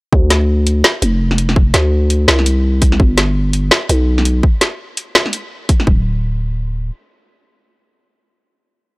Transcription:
0, 0, Header, 1, 3, 480
1, 0, Start_track
1, 0, Tempo, 359281
1, 166, Time_signature, 4, 2, 24, 8
1, 11989, End_track
2, 0, Start_track
2, 0, Title_t, "808-style bass"
2, 0, Program_c, 0, 38
2, 167, Note_on_c, 0, 38, 97
2, 1110, Note_off_c, 0, 38, 0
2, 1364, Note_on_c, 0, 29, 92
2, 2309, Note_off_c, 0, 29, 0
2, 2326, Note_on_c, 0, 38, 97
2, 3030, Note_off_c, 0, 38, 0
2, 3044, Note_on_c, 0, 36, 101
2, 3989, Note_off_c, 0, 36, 0
2, 4003, Note_on_c, 0, 31, 96
2, 4949, Note_off_c, 0, 31, 0
2, 5203, Note_on_c, 0, 35, 100
2, 5908, Note_off_c, 0, 35, 0
2, 7845, Note_on_c, 0, 26, 98
2, 9231, Note_off_c, 0, 26, 0
2, 11989, End_track
3, 0, Start_track
3, 0, Title_t, "Drums"
3, 167, Note_on_c, 9, 36, 116
3, 301, Note_off_c, 9, 36, 0
3, 406, Note_on_c, 9, 38, 63
3, 406, Note_on_c, 9, 42, 86
3, 540, Note_off_c, 9, 38, 0
3, 540, Note_off_c, 9, 42, 0
3, 890, Note_on_c, 9, 42, 65
3, 1023, Note_off_c, 9, 42, 0
3, 1125, Note_on_c, 9, 38, 116
3, 1258, Note_off_c, 9, 38, 0
3, 1365, Note_on_c, 9, 42, 84
3, 1499, Note_off_c, 9, 42, 0
3, 1749, Note_on_c, 9, 40, 55
3, 1846, Note_on_c, 9, 42, 70
3, 1883, Note_off_c, 9, 40, 0
3, 1980, Note_off_c, 9, 42, 0
3, 1989, Note_on_c, 9, 40, 54
3, 2087, Note_on_c, 9, 36, 122
3, 2123, Note_off_c, 9, 40, 0
3, 2221, Note_off_c, 9, 36, 0
3, 2323, Note_on_c, 9, 38, 65
3, 2323, Note_on_c, 9, 42, 83
3, 2457, Note_off_c, 9, 38, 0
3, 2457, Note_off_c, 9, 42, 0
3, 2807, Note_on_c, 9, 42, 67
3, 2941, Note_off_c, 9, 42, 0
3, 3046, Note_on_c, 9, 38, 122
3, 3180, Note_off_c, 9, 38, 0
3, 3189, Note_on_c, 9, 40, 56
3, 3288, Note_on_c, 9, 42, 83
3, 3323, Note_off_c, 9, 40, 0
3, 3422, Note_off_c, 9, 42, 0
3, 3764, Note_on_c, 9, 42, 69
3, 3765, Note_on_c, 9, 36, 112
3, 3897, Note_off_c, 9, 42, 0
3, 3899, Note_off_c, 9, 36, 0
3, 3904, Note_on_c, 9, 40, 55
3, 4004, Note_on_c, 9, 36, 123
3, 4037, Note_off_c, 9, 40, 0
3, 4138, Note_off_c, 9, 36, 0
3, 4242, Note_on_c, 9, 38, 66
3, 4242, Note_on_c, 9, 42, 84
3, 4376, Note_off_c, 9, 38, 0
3, 4376, Note_off_c, 9, 42, 0
3, 4721, Note_on_c, 9, 42, 66
3, 4854, Note_off_c, 9, 42, 0
3, 4960, Note_on_c, 9, 38, 124
3, 5093, Note_off_c, 9, 38, 0
3, 5202, Note_on_c, 9, 42, 82
3, 5336, Note_off_c, 9, 42, 0
3, 5585, Note_on_c, 9, 40, 53
3, 5683, Note_on_c, 9, 42, 68
3, 5718, Note_off_c, 9, 40, 0
3, 5816, Note_off_c, 9, 42, 0
3, 5922, Note_on_c, 9, 36, 119
3, 6056, Note_off_c, 9, 36, 0
3, 6162, Note_on_c, 9, 38, 65
3, 6162, Note_on_c, 9, 42, 81
3, 6296, Note_off_c, 9, 38, 0
3, 6296, Note_off_c, 9, 42, 0
3, 6643, Note_on_c, 9, 42, 63
3, 6776, Note_off_c, 9, 42, 0
3, 6881, Note_on_c, 9, 38, 120
3, 7015, Note_off_c, 9, 38, 0
3, 7023, Note_on_c, 9, 40, 50
3, 7120, Note_on_c, 9, 42, 78
3, 7157, Note_off_c, 9, 40, 0
3, 7253, Note_off_c, 9, 42, 0
3, 7602, Note_on_c, 9, 42, 65
3, 7603, Note_on_c, 9, 36, 113
3, 7736, Note_off_c, 9, 36, 0
3, 7736, Note_off_c, 9, 42, 0
3, 7745, Note_on_c, 9, 40, 50
3, 7843, Note_on_c, 9, 36, 110
3, 7879, Note_off_c, 9, 40, 0
3, 7977, Note_off_c, 9, 36, 0
3, 11989, End_track
0, 0, End_of_file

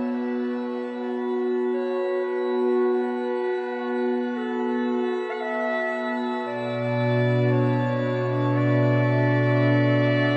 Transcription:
0, 0, Header, 1, 4, 480
1, 0, Start_track
1, 0, Key_signature, 2, "minor"
1, 0, Tempo, 500000
1, 9953, End_track
2, 0, Start_track
2, 0, Title_t, "Glass harmonica"
2, 0, Program_c, 0, 92
2, 0, Note_on_c, 0, 81, 58
2, 9953, Note_off_c, 0, 81, 0
2, 9953, End_track
3, 0, Start_track
3, 0, Title_t, "Clarinet"
3, 0, Program_c, 1, 71
3, 0, Note_on_c, 1, 73, 95
3, 141, Note_on_c, 1, 71, 96
3, 155, Note_off_c, 1, 73, 0
3, 1384, Note_off_c, 1, 71, 0
3, 1663, Note_on_c, 1, 73, 91
3, 2153, Note_on_c, 1, 71, 91
3, 2167, Note_off_c, 1, 73, 0
3, 4195, Note_on_c, 1, 69, 86
3, 4209, Note_off_c, 1, 71, 0
3, 5100, Note_on_c, 1, 78, 63
3, 5115, Note_off_c, 1, 69, 0
3, 5196, Note_on_c, 1, 76, 105
3, 5210, Note_off_c, 1, 78, 0
3, 5932, Note_off_c, 1, 76, 0
3, 6214, Note_on_c, 1, 74, 91
3, 7217, Note_on_c, 1, 73, 89
3, 7232, Note_off_c, 1, 74, 0
3, 8225, Note_on_c, 1, 74, 88
3, 8240, Note_off_c, 1, 73, 0
3, 9953, Note_off_c, 1, 74, 0
3, 9953, End_track
4, 0, Start_track
4, 0, Title_t, "Ambient pad"
4, 0, Program_c, 2, 92
4, 0, Note_on_c, 2, 59, 79
4, 0, Note_on_c, 2, 66, 65
4, 0, Note_on_c, 2, 71, 58
4, 6174, Note_on_c, 2, 47, 77
4, 6562, Note_on_c, 2, 62, 75
4, 7841, Note_on_c, 2, 76, 84
4, 7894, Note_on_c, 2, 69, 75
4, 8552, Note_off_c, 2, 59, 0
4, 8706, Note_off_c, 2, 71, 0
4, 9423, Note_off_c, 2, 66, 0
4, 9443, Note_on_c, 2, 78, 66
4, 9953, Note_off_c, 2, 47, 0
4, 9953, Note_off_c, 2, 62, 0
4, 9953, Note_off_c, 2, 69, 0
4, 9953, Note_off_c, 2, 76, 0
4, 9953, Note_off_c, 2, 78, 0
4, 9953, End_track
0, 0, End_of_file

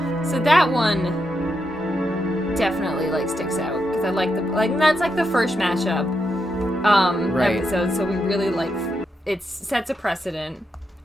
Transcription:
0, 0, Header, 1, 2, 480
1, 0, Start_track
1, 0, Tempo, 500000
1, 8679, End_track
2, 0, Start_track
2, 0, Title_t, "Ambient pad"
2, 0, Program_c, 0, 92
2, 0, Note_on_c, 0, 52, 79
2, 0, Note_on_c, 0, 61, 71
2, 0, Note_on_c, 0, 63, 70
2, 0, Note_on_c, 0, 71, 89
2, 801, Note_off_c, 0, 63, 0
2, 802, Note_off_c, 0, 52, 0
2, 802, Note_off_c, 0, 71, 0
2, 837, Note_on_c, 0, 54, 82
2, 839, Note_on_c, 0, 64, 74
2, 839, Note_on_c, 0, 69, 90
2, 4456, Note_off_c, 0, 61, 0
2, 4497, Note_on_c, 0, 59, 74
2, 6286, Note_off_c, 0, 69, 0
2, 6328, Note_on_c, 0, 68, 88
2, 8114, Note_off_c, 0, 54, 0
2, 8117, Note_off_c, 0, 59, 0
2, 8136, Note_off_c, 0, 68, 0
2, 8154, Note_on_c, 0, 54, 78
2, 8155, Note_on_c, 0, 61, 76
2, 8156, Note_on_c, 0, 69, 94
2, 8679, Note_off_c, 0, 54, 0
2, 8679, Note_off_c, 0, 61, 0
2, 8679, Note_off_c, 0, 64, 0
2, 8679, Note_off_c, 0, 69, 0
2, 8679, End_track
0, 0, End_of_file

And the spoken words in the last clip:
So that one definitely like sticks out because I like the like that's like the first mashup um Right. episode. So we really like it sets a precedent.